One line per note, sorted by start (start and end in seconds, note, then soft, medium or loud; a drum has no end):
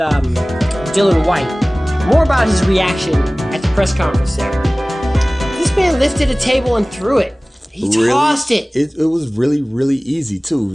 0.10 0.41 E2 loud
0.10 0.22 D#3 medium
0.10 0.15 E4 loud
0.10 kick loud
0.10 closed hi-hat medium
0.10 high conga medium
0.10 cabasa soft
0.10 shaker soft
0.24 0.28 E3 medium
0.24 closed hi-hat soft
0.35 0.40 F#3 medium
0.35 0.71 G#3 medium
0.35 0.71 B3 medium
0.35 0.46 E4 medium
0.35 0.71 E4 medium
0.35 0.71 F#4 medium
0.35 0.71 D#5 medium
0.35 open hi-hat loud
0.35 cabasa medium
0.35 shaker medium
0.49 0.57 E2 loud
0.49 0.56 G#3 medium
0.49 0.58 D#4 medium
0.49 closed hi-hat soft
0.49 high conga medium
0.49 cabasa medium
0.49 shaker soft
0.61 0.65 D#3 medium
0.61 1.13 E4 loud
0.61 0.68 E4 medium
0.61 kick loud
0.61 snare loud
0.61 closed hi-hat medium
0.61 cabasa soft
0.61 shaker soft
0.74 0.81 E3 medium
0.74 1.09 E3 medium
0.74 1.08 G#3 medium
0.74 1.08 B3 medium
0.74 1.09 F#4 loud
0.74 1.09 D#5 medium
0.74 closed hi-hat soft
0.74 shaker soft
0.86 0.97 F#3 medium
0.86 0.93 E4 loud
0.86 open hi-hat loud
0.86 high conga medium
0.86 cabasa loud
0.86 shaker medium
0.99 1.38 E2 medium
0.99 1.03 G#3 loud
0.99 closed hi-hat soft
0.99 cabasa medium
0.99 shaker soft
1.11 1.22 D#3 loud
1.11 1.25 G#3 loud
1.11 1.25 B3 medium
1.11 1.25 D#4 medium
1.11 1.25 E4 medium
1.11 1.25 F#4 loud
1.11 1.63 G#4 loud
1.11 1.21 E5 medium
1.11 kick loud
1.11 closed hi-hat medium
1.11 cabasa soft
1.11 shaker soft
1.24 1.28 E3 medium
1.24 closed hi-hat soft
1.24 shaker soft
1.36 1.45 B1 medium
1.36 1.41 F#3 medium
1.36 1.50 G#3 medium
1.36 1.50 B3 medium
1.36 1.50 D#4 medium
1.36 1.51 E4 medium
1.36 1.51 F#4 loud
1.36 open hi-hat loud
1.36 high conga medium
1.36 low conga loud
1.36 cabasa loud
1.36 shaker medium
1.49 1.56 G#3 medium
1.49 closed hi-hat soft
1.49 cabasa medium
1.49 shaker soft
1.61 1.69 D#3 medium
1.61 1.83 G#3 medium
1.61 1.83 B3 medium
1.61 1.83 D#4 medium
1.61 1.83 E4 medium
1.61 2.11 F#4 loud
1.61 1.83 F#4 medium
1.61 kick loud
1.61 snare loud
1.61 closed hi-hat medium
1.61 cabasa soft
1.61 shaker soft
1.75 2.05 D2 medium
1.75 1.82 E3 medium
1.75 1.79 B4 medium
1.75 closed hi-hat soft
1.75 high conga medium
1.75 shaker soft
1.87 1.91 E3 medium
1.87 1.94 D4 loud
1.87 open hi-hat loud
1.87 cabasa loud
1.87 shaker medium
2.00 2.10 F#3 medium
2.00 2.21 A3 medium
2.00 2.21 C#4 medium
2.00 2.21 D4 medium
2.00 2.21 E4 medium
2.00 2.22 F#4 medium
2.00 closed hi-hat soft
2.00 cabasa medium
2.00 shaker soft
2.12 2.43 D2 loud
2.12 2.23 C#3 medium
2.12 2.17 D4 loud
2.12 3.09 E4 medium
2.12 kick loud
2.12 closed hi-hat medium
2.12 high conga medium
2.12 cabasa soft
2.12 shaker soft
2.25 2.30 D3 medium
2.25 closed hi-hat soft
2.37 2.42 E3 medium
2.37 2.73 A3 medium
2.37 2.73 D4 medium
2.37 2.48 D4 medium
2.37 2.73 E4 medium
2.37 2.73 F#4 loud
2.37 2.73 C#5 medium
2.37 open hi-hat loud
2.37 cabasa loud
2.37 shaker medium
2.51 2.58 D2 loud
2.51 2.58 F#3 medium
2.51 2.60 C#4 medium
2.51 closed hi-hat soft
2.51 high conga medium
2.51 cabasa medium
2.51 shaker soft
2.62 2.67 C#3 medium
2.62 2.70 D4 medium
2.62 kick loud
2.62 snare loud
2.62 closed hi-hat medium
2.62 cabasa soft
2.62 shaker soft
2.76 2.83 D3 medium
2.76 3.10 D3 medium
2.76 3.10 A3 medium
2.76 3.11 E4 medium
2.76 3.11 F#4 loud
2.76 3.10 C#5 medium
2.76 closed hi-hat soft
2.76 shaker soft
2.88 2.99 D2 soft
2.88 2.99 E3 medium
2.88 2.95 D4 loud
2.88 open hi-hat loud
2.88 high conga loud
2.88 cabasa medium
2.88 shaker medium
3.01 3.40 D2 medium
3.01 3.05 F#3 loud
3.01 closed hi-hat soft
3.01 cabasa soft
3.01 shaker soft
3.13 3.24 C#3 loud
3.13 3.27 A3 loud
3.13 3.27 C#4 medium
3.13 3.27 D4 medium
3.13 3.27 E4 medium
3.13 3.27 F#4 loud
3.13 3.23 D5 medium
3.13 kick loud
3.13 closed hi-hat medium
3.13 cabasa soft
3.13 shaker soft
3.26 3.31 D3 medium
3.26 closed hi-hat soft
3.26 shaker soft
3.38 3.47 A1 medium
3.38 3.43 E3 medium
3.38 3.52 A3 medium
3.38 3.52 C#4 medium
3.38 3.52 D4 medium
3.38 3.52 E4 medium
3.38 3.53 F#4 medium
3.38 open hi-hat loud
3.38 high conga medium
3.38 low conga medium
3.38 cabasa medium
3.38 shaker medium
3.51 3.58 F#3 medium
3.51 snare soft
3.51 open hi-hat medium
3.51 cabasa medium
3.51 shaker soft
3.63 3.71 C#3 medium
3.63 3.85 A3 medium
3.63 3.85 C#4 medium
3.63 3.85 D4 medium
3.63 3.85 E4 medium
3.63 3.85 F#4 medium
3.63 kick loud
3.63 snare loud
3.63 closed hi-hat medium
3.63 cabasa soft
3.63 shaker soft
3.77 4.07 C2 medium
3.77 3.84 D3 medium
3.77 3.81 A4 medium
3.77 closed hi-hat soft
3.77 high conga loud
3.77 shaker soft
3.89 3.93 G3 medium
3.89 3.96 C4 loud
3.89 open hi-hat loud
3.89 cabasa loud
3.89 shaker medium
4.01 4.23 B3 medium
4.01 4.12 B3 medium
4.01 4.23 C4 medium
4.01 4.23 D4 medium
4.01 4.23 E4 medium
4.01 4.23 G4 medium
4.01 closed hi-hat soft
4.01 cabasa medium
4.01 shaker soft
4.14 4.45 C2 loud
4.14 4.25 D3 medium
4.14 4.18 C4 loud
4.14 6.14 D5 medium
4.14 8.13 E5 medium
4.14 6.14 B5 medium
4.14 kick loud
4.14 closed hi-hat medium
4.14 high conga medium
4.14 cabasa soft
4.14 shaker soft
4.27 4.31 E3 medium
4.27 closed hi-hat soft
4.39 4.43 G3 medium
4.39 4.75 C4 medium
4.39 4.49 C4 medium
4.39 4.75 D4 medium
4.39 4.75 E4 medium
4.39 4.75 G4 loud
4.39 4.74 B4 medium
4.39 open hi-hat loud
4.39 cabasa medium
4.39 shaker medium
4.52 4.60 C2 loud
4.52 4.59 B3 medium
4.52 4.62 B3 medium
4.52 closed hi-hat soft
4.52 high conga medium
4.52 cabasa soft
4.52 shaker soft
4.64 4.69 D3 medium
4.64 4.71 C4 medium
4.64 5.17 G4 medium
4.64 kick loud
4.64 snare loud
4.64 closed hi-hat medium
4.64 cabasa soft
4.64 shaker soft
4.77 4.84 E3 medium
4.77 5.12 D4 medium
4.77 5.12 E4 medium
4.77 5.12 G4 loud
4.77 5.12 B4 loud
4.77 closed hi-hat soft
4.77 shaker soft
4.89 5.01 G3 medium
4.89 4.96 C4 loud
4.89 open hi-hat loud
4.89 high conga medium
4.89 cabasa loud
4.89 shaker medium
5.03 5.41 C2 medium
5.03 5.07 B3 loud
5.03 closed hi-hat soft
5.03 cabasa medium
5.03 shaker soft
5.15 5.26 D3 loud
5.15 5.29 B3 loud
5.15 5.29 C4 medium
5.15 5.29 D4 loud
5.15 5.29 E4 medium
5.15 5.29 G4 loud
5.15 5.40 B4 loud
5.15 5.25 C5 medium
5.15 kick loud
5.15 closed hi-hat medium
5.15 cabasa soft
5.15 shaker soft
5.28 5.32 E3 medium
5.28 closed hi-hat soft
5.28 shaker soft
5.40 5.48 G1 medium
5.40 5.45 G3 medium
5.40 5.54 B3 medium
5.40 5.54 C4 medium
5.40 5.54 D4 medium
5.40 5.54 E4 medium
5.40 5.54 G4 medium
5.40 5.92 B4 loud
5.40 open hi-hat loud
5.40 high conga medium
5.40 low conga medium
5.40 cabasa medium
5.40 shaker medium
5.53 5.60 B3 medium
5.53 closed hi-hat soft
5.53 cabasa medium
5.53 shaker soft
5.65 5.73 D3 medium
5.65 5.86 B3 medium
5.65 5.87 C4 medium
5.65 5.87 D4 medium
5.65 5.87 E4 medium
5.65 5.87 G4 medium
5.65 kick loud
5.65 snare loud
5.65 closed hi-hat medium
5.65 cabasa soft
5.65 shaker soft
5.78 6.08 C2 medium
5.78 5.85 E3 medium
5.78 5.82 G4 medium
5.78 closed hi-hat soft
5.78 high conga medium
5.78 shaker soft
5.90 5.95 G3 medium
5.90 5.97 C4 loud
5.90 6.91 C#5 loud
5.90 open hi-hat loud
5.90 cabasa medium
5.90 shaker medium
6.03 6.24 A3 medium
6.03 6.25 B3 medium
6.03 6.14 B3 medium
6.03 6.25 C#4 medium
6.03 6.25 E4 medium
6.03 6.25 F#4 medium
6.03 closed hi-hat soft
6.03 cabasa soft
6.03 shaker soft
6.15 6.47 B1 loud
6.15 6.27 C#3 medium
6.15 8.15 B3 medium
6.15 6.20 B3 loud
6.15 8.15 A4 medium
6.15 8.15 C#5 medium
6.15 kick loud
6.15 closed hi-hat medium
6.15 high conga medium
6.15 cabasa soft
6.15 shaker soft
6.29 6.33 E3 medium
6.29 closed hi-hat soft
6.40 6.45 F#3 medium
6.40 6.76 A3 medium
6.40 6.76 B3 medium
6.40 6.51 B3 medium
6.40 6.76 C#4 medium
6.40 6.76 E4 medium
6.40 6.76 F#4 loud
6.40 open hi-hat loud
6.40 cabasa medium
6.40 shaker medium
6.54 6.62 B1 loud
6.54 6.63 A3 medium
6.54 6.61 A3 medium
6.54 closed hi-hat soft
6.54 high conga medium
6.54 cabasa medium
6.54 shaker soft
6.66 6.70 C#3 medium
6.66 6.73 B3 medium
6.66 kick loud
6.66 snare loud
6.66 closed hi-hat medium
6.66 cabasa soft
6.66 shaker soft
6.79 6.86 E3 medium
6.79 7.14 A3 medium
6.79 7.14 B3 medium
6.79 7.14 C#4 medium
6.79 7.14 E4 medium
6.79 7.14 F#4 loud
6.79 closed hi-hat soft
6.79 shaker soft
6.91 7.02 B1 soft
6.91 7.02 F#3 medium
6.91 6.98 B3 loud
6.91 open hi-hat loud
6.91 high conga loud
6.91 cabasa medium
6.91 shaker medium
7.04 7.35 B1 medium
7.04 7.09 A3 loud
7.04 closed hi-hat soft
7.04 cabasa medium
7.04 shaker soft
7.16 7.28 C#3 loud
7.16 7.30 A3 loud
7.16 7.30 B3 medium
7.16 7.30 C#4 medium
7.16 7.30 E4 medium
7.16 7.31 F#4 loud
7.16 7.26 B4 medium
7.16 kick loud
7.16 closed hi-hat medium
7.16 cabasa soft
7.16 shaker soft
7.30 7.34 E3 medium
7.30 closed hi-hat soft
7.30 shaker soft
7.42 7.50 B1 loud
7.42 7.56 A3 medium
7.42 7.46 A3 medium
7.42 7.56 B3 medium
7.42 7.56 C#4 medium
7.42 7.56 E4 medium
7.42 7.56 F#4 medium
7.42 open hi-hat loud
7.42 high conga medium
7.42 low conga medium
7.42 cabasa medium
7.42 shaker medium
7.55 7.62 E4 medium
7.55 snare soft
7.55 open hi-hat medium
7.55 cabasa medium
7.55 shaker soft
7.67 7.74 E3 medium
7.67 7.88 A3 medium
7.67 7.88 B3 medium
7.67 7.88 C#4 medium
7.67 7.89 E4 medium
7.67 7.89 F#4 medium
7.67 kick loud
7.67 snare loud
7.67 closed hi-hat medium
7.67 cabasa soft
7.67 shaker soft
7.80 8.10 B1 medium
7.80 7.87 C#4 medium
7.80 7.84 F#4 medium
7.80 closed hi-hat soft
7.80 high conga loud
7.80 shaker soft
7.92 8.00 C#3 medium
7.92 7.99 B3 loud
7.92 open hi-hat loud
7.92 cabasa medium
7.92 shaker medium
8.05 8.16 A3 medium
8.05 8.16 B3 medium
8.05 8.10 C#4 medium
8.05 8.16 C#4 medium
8.05 8.16 E4 medium
8.05 8.16 F#4 medium
8.05 closed hi-hat soft
8.05 cabasa soft
8.05 shaker soft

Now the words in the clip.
um, Dillian Whyte. More about his reaction at the press conference there. This man lifted a table and threw it. He Really? tossed it. it. It was really, really easy too.